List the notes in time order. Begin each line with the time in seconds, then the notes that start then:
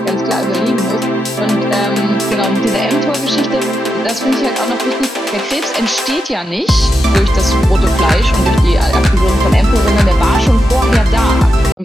Already playing: C3 A3 E4 G4, riser
0.07 A3 C4 E4 G4 A4, snare, closed hi-hat
0.19 A3 C4 E4 G4 E5
0.31 cross-stick, open hi-hat
0.43 A3 C4 E4 G4 C5, closed hi-hat
0.55 snare, closed hi-hat
0.66 A3 C4 E4 G4 C5, closed hi-hat
0.78 cross-stick, open hi-hat
0.90 A3 C4 E4 G4 A4, closed hi-hat
1.02 A3 C4 E4 G4 C5, snare, closed hi-hat
1.25 open hi-hat
1.37 A3 C4 E4 G4 D5, closed hi-hat
1.49 snare, closed hi-hat
1.61 A3 C4 E4 G4 C5
1.73 cross-stick, open hi-hat
1.84 A3 C4 E4 G4 C5, closed hi-hat
1.96 A3 C4 E4 G4 A4, snare, closed hi-hat
2.08 A3 C4 E4 G4 E5
2.20 open hi-hat
2.32 A3 C4 E4 G4 C5, cross-stick, closed hi-hat
2.44 snare, closed hi-hat
2.55 A3 C4 E4 G4 C5, closed hi-hat
2.67 open hi-hat
2.79 A3 C4 E4 G4 A4, closed hi-hat
2.91 A3 C4 E4 G4 C5, snare, closed hi-hat
3.14 snare, open hi-hat
3.26 A3 C4 E4 G4 D5, closed hi-hat
3.38 snare, closed hi-hat
3.50 A3 C4 E4 G4 C5
3.62 snare, open hi-hat
3.73 A3 C4 E4 G4 C5, closed hi-hat
3.85 A3 C4 E4 G4 C5, snare, closed hi-hat
4.09 snare, open hi-hat
4.21 A3 C4 E4 G4 D5, closed hi-hat
4.32 snare, closed hi-hat
4.44 A3 C4 E4 G4 C5, closed hi-hat
4.56 snare, open hi-hat
4.68 A3 C4 E4 G4 C5, closed hi-hat
4.80 A3 C4 E4 G4 C5, snare, closed hi-hat
4.92 snare
5.03 snare, open hi-hat
5.15 A3 C4 E4 G4 D5, snare, closed hi-hat
5.27 A3 C4 E4 G4 C5, snare, closed hi-hat
5.39 snare
5.51 snare, open hi-hat
5.62 A3 C4 E4 G4 D5, snare, closed hi-hat
5.74 A3 C4 E4 G4 C5, snare, closed hi-hat
5.86 snare
5.98 A3 C4 E4 G4 C5, snare, open hi-hat
6.10 snare, closed hi-hat
6.69 C2 C3 A3 C4 E4 G4 C5 C6, kick, closed hi-hat, crash, ride
6.80 closed hi-hat
6.92 open hi-hat
7.04 C2 A3 C4 E4 G4 D5 D6, closed hi-hat
7.16 kick, clap, closed hi-hat, ride
7.28 C2 A3 C4 E4 G4 C5 C6, closed hi-hat
7.40 open hi-hat
7.51 C2 A3 C4 E4 G4 C5 C6, closed hi-hat
7.63 C2 A3 C4 E4 G4 A4 A5, kick, closed hi-hat, ride
7.75 C2 A3 C4 E4 G4 E5 E6, closed hi-hat
7.87 cross-stick, open hi-hat
7.99 C2 A3 C4 E4 G4 C5 C6, closed hi-hat
8.10 kick, clap, closed hi-hat, ride
8.22 C2 A3 C4 E4 G4 C5 C6, closed hi-hat
8.34 cross-stick, open hi-hat
8.46 C2 A3 C4 E4 G4 A4 A5, closed hi-hat
8.58 C2 A3 C4 E4 G4 C5 C6, kick, closed hi-hat, ride
8.69 closed hi-hat
8.81 open hi-hat
8.93 C2 A3 C4 E4 G4 D5 D6, closed hi-hat
9.05 kick, clap, closed hi-hat, ride
9.17 C2 A3 C4 E4 G4 C5 C6, open hi-hat
9.29 open hi-hat
9.40 C2 A3 C4 E4 G4 C5 C6, closed hi-hat
9.52 C2 A3 C4 E4 G4 A4 A5, kick, closed hi-hat, ride
9.64 C2 A3 C4 E4 G4 E5 E6, closed hi-hat
9.76 open hi-hat
9.88 C2 A3 C4 E4 G4 C5 C6, cross-stick, clap, closed hi-hat
9.99 kick, clap, closed hi-hat, ride
10.11 C2 A3 C4 E4 G4 C5 C6, closed hi-hat
10.23 open hi-hat
10.35 C2 A3 C4 E4 G4 A4 A5, closed hi-hat
10.47 C2 A3 C4 E4 G4 C5 C6, kick, closed hi-hat, ride
10.58 closed hi-hat
10.70 open hi-hat
10.82 C2 A3 C4 E4 G4 D5 D6, closed hi-hat
10.94 kick, clap, closed hi-hat, ride
11.06 C2 A3 C4 E4 G4 C5 C6, closed hi-hat
11.18 open hi-hat
11.29 C2 A3 C4 E4 G4 C5 C6, closed hi-hat
11.41 C2 A3 C4 E4 G4 A4 A5, kick, closed hi-hat, ride
11.53 C2 A3 C4 E4 G4 E5 E6, closed hi-hat
11.65 cross-stick, open hi-hat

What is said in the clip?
ganz klar überlegen muss. Und ähm, genau, mit dieser mTOR-Geschichte, das finde ich halt auch noch wichtig. Der Krebs entsteht ja nicht durch das rote Fleisch und durch die Aktivierung von mTOR, sondern der war schon vorher da. Und